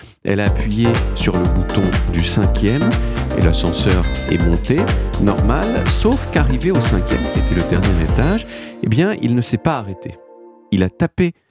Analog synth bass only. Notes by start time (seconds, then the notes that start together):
0.46 G1
0.85 G2
1.20 F1
1.45 C2
1.83 F1
2.08 F1
2.43 A#1
2.81 A#2
3.17 C2
3.42 G1
3.80 C2
4.04 C2
4.40 G1
4.78 G2
5.14 F1
5.38 C2
5.76 F1
6.01 F1
6.37 A#1
6.75 A#2
7.10 C2
7.35 C2
7.73 G1
7.98 C2
8.09 G1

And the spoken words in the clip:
Elle a appuyé sur le bouton du cinquième et l'ascenseur est monté, normal, sauf qu'arrivé au cinquième, qui était le dernier étage, eh bien, il ne s'est pas arrêté. Il a tapé